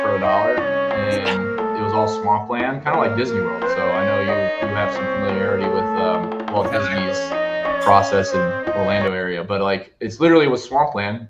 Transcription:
Already playing: cello C#4, santur A#4 C#5, ney C#5
0.22 cello D#4, ney D#5, santur D#5
0.54 upright bass C2, cello C#4, ney C#5, tombak dum
0.59 santur C#5
0.88 cello C4, ney C5, tombak tek
1.21 cello A#3, ney A#4, tombak tek
1.26 santur A#4
1.42 tombak ka
1.58 cello A3, ney A4, santur A4, tombak tek
2.60 upright bass F2, tombak dum
2.86 santur A4, ney C5
2.93 cello A#3, santur A#4, ney A#4, tombak tek
3.27 cello A#3, ney A#4
3.45 tombak ka
3.59 cello C4, ney C5, santur C5, tombak tek
3.92 cello C#4, ney C#5, santur C#5
4.28 cello D#4, ney D#5, santur D#5
4.59 upright bass C2, cello C#4, ney C#5, santur C#5, tombak dum
4.69 santur C#5
4.77 santur C#5
4.85 santur C#5
4.92 cello C4, ney C5, santur C#5, tombak tek
5.00 santur C#5
5.07 santur C#5
5.14 santur C#5
5.24 ney C5
5.29 cello A#3, ney A#4, santur A#4, tombak tek
5.61 cello A3, ney A4, santur A4, tombak tek
5.98 tombak tek
6.06 tombak ka
6.15 tombak tek
6.23 tombak ka
6.32 tombak tek
6.40 tombak ka
6.48 tombak tek
6.56 tombak ka
6.61 upright bass F2, ney C#5, tombak dum
6.65 cello C#4, santur C#5
6.98 tombak tek
7.31 cello D#4, ney D#5, santur D#5, tombak tek
7.49 tombak ka
7.63 cello C#4, ney C#5, santur C#5, tombak tek
8.27 cello C#4
8.31 cello C4, ney C5, santur C5
8.66 upright bass C2, cello D#4, ney D#5, santur D#5, tombak dum
9.01 ney C#5, santur C#5, tombak tek

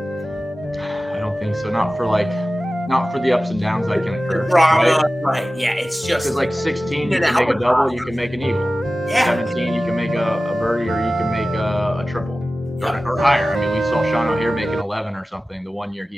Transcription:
Already playing: harp G2 D3 G3 A3, flute C5
0.23 harp A#3, flute D5
0.56 flute D#5
0.63 harp D3, flute D5
1.42 harp A2, flute C5
1.80 harp F3, flute D#5
2.19 harp A3
2.57 harp C4, flute F5
2.64 flute G5
2.72 flute F5
2.89 flute G5
2.96 harp F3, flute F5
3.71 harp C3
3.76 flute A#4
4.09 harp G3, flute C5
4.47 harp D#4, flute D#5
4.87 harp G4, flute D5
5.25 harp G3, flute C5
5.57 flute C5
5.66 flute A#4
5.94 flute A#4
6.02 harp F2, flute A4
6.41 harp C3
6.80 harp A3
7.18 harp C4
7.60 harp C3
8.42 harp G2, melodica D4, flute A#4
8.82 harp D3, melodica F4, flute C5
9.24 harp F3
9.66 harp A#3, melodica F4, flute D5
10.06 harp D3, melodica F4, flute D5
10.14 melodica G4, flute D#5
10.21 melodica F4, flute D5
10.85 harp F2, melodica A4, flute F5
11.23 harp C3
11.63 harp A3
12.02 harp C4
12.41 harp C3
13.17 harp D#2, melodica G4, flute D5
13.54 harp A#2, melodica D#4, flute C5
13.94 harp D#3
14.28 harp G3, melodica D4, flute A#4
14.60 melodica D#4, flute C5
14.65 harp A#2, melodica D#4, flute A#4

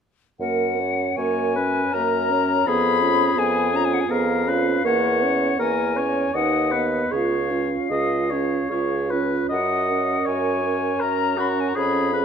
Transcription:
0.39 bassoon F#2, french horn A#3, clarinet A#4, flute F#5
0.77 french horn C#4, clarinet C#5
1.17 bassoon F#2, french horn A#3, clarinet A#4, oboe C#5, flute G#5
1.55 french horn C#4, oboe B4, clarinet C#5
1.92 bassoon F#2, french horn A#3, oboe A#4, clarinet A#4, flute A#5
2.30 french horn C#4, clarinet C#5
2.66 bassoon F2, french horn B3, oboe G#4, clarinet G#4, flute B5
3.01 french horn C#4, clarinet F4
3.36 bassoon F2, french horn B3, clarinet G#4, flute G#5
3.72 french horn C#4, clarinet F4, flute A#5
3.84 flute G#5
3.93 flute F#5
4.00 flute G#5
4.08 bassoon F2, french horn B3, clarinet G#4, oboe A#4, flute F5
4.47 french horn C#4, clarinet F4, oboe B4
4.84 bassoon E2, french horn A#3, clarinet A#4, oboe C#5, flute F#5
5.22 french horn C#4, clarinet C#5
5.58 bassoon E2, french horn A#3, clarinet A#4, oboe A#4, flute G#5
5.95 french horn C#4, clarinet C#5, oboe C#5
6.34 bassoon D#2, french horn D#4, clarinet B4, oboe D#5, flute F#5
6.71 french horn B3, oboe B4, clarinet D#5
7.10 bassoon C#2, french horn F4, clarinet G#4, oboe C#5, flute F5
7.50 french horn C#4, clarinet F4
7.90 bassoon C#2, french horn F4, clarinet G#4, oboe D#5
8.30 french horn C#4, clarinet F4, oboe C#5
8.69 bassoon C#2, french horn F4, clarinet G#4, oboe C#5
9.09 french horn C#4, clarinet F4, oboe B4
9.49 bassoon F#2, oboe D#5, flute F#5
9.88 french horn C#4, clarinet A#4
10.26 bassoon F#2, oboe C#5, flute G#5
10.64 french horn C#4, clarinet A#4
11.00 bassoon F#2, oboe A#4, flute A#5
11.37 french horn C#4, oboe F#4, clarinet A#4, flute B5
11.49 flute A#5
11.60 flute G#5
11.68 flute A#5
11.75 bassoon F2, french horn C#4, oboe G#4, clarinet G#4, flute B5
12.13 french horn C#4, clarinet G#4, oboe B4

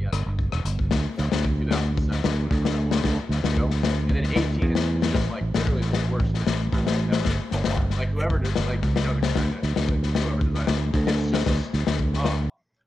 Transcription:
0.12 fingered electric bass G1, cross-stick, closed hi-hat
0.26 fingered electric bass G1
0.39 kick
0.52 fingered electric bass E1, cross-stick
0.65 fingered electric bass G1, closed hi-hat
0.79 kick
0.91 fingered electric bass D2, kick, snare
1.18 fingered electric bass D2, snare
1.32 fingered electric bass D2, snare
1.45 kick
1.71 snare
1.97 kick
2.11 snare
2.24 fingered electric bass D2, snare
2.51 fingered electric bass D2, kick, snare
2.65 snare
2.91 snare
3.04 fingered electric bass D2, kick, snare
3.29 fingered electric bass D2, snare
3.44 fingered electric bass D2, snare
3.57 kick
3.70 snare
3.83 snare
4.09 kick
4.24 snare
4.36 fingered electric bass D2, snare
4.62 fingered electric bass E2, kick
4.75 snare
5.02 snare
5.15 fingered electric bass A1, kick, snare
5.41 fingered electric bass A1
5.54 fingered electric bass A1, snare
5.67 kick
5.81 snare
5.93 snare
6.20 kick
6.34 snare
6.47 fingered electric bass A1, snare
6.72 fingered electric bass A1, kick, snare
6.87 snare
7.12 snare
7.25 fingered electric bass G1, kick, snare
7.51 fingered electric bass G1, snare
7.64 fingered electric bass G1, snare
7.77 kick
7.90 snare
8.30 kick
8.44 snare
8.56 fingered electric bass G1, snare
8.82 fingered electric bass C#2, kick, snare
8.96 snare
9.23 snare
9.36 fingered electric bass D2, kick, snare
9.62 fingered electric bass D2, snare
9.76 fingered electric bass D2, snare
9.89 kick
10.03 snare
10.15 snare
10.41 kick
10.55 snare
10.67 fingered electric bass D2, snare
10.93 fingered electric bass D2, kick, snare
11.07 snare
11.34 snare
11.46 fingered electric bass D2, kick, snare
11.73 fingered electric bass D2, snare
11.87 fingered electric bass D2, snare
11.99 kick
12.14 snare
12.25 snare

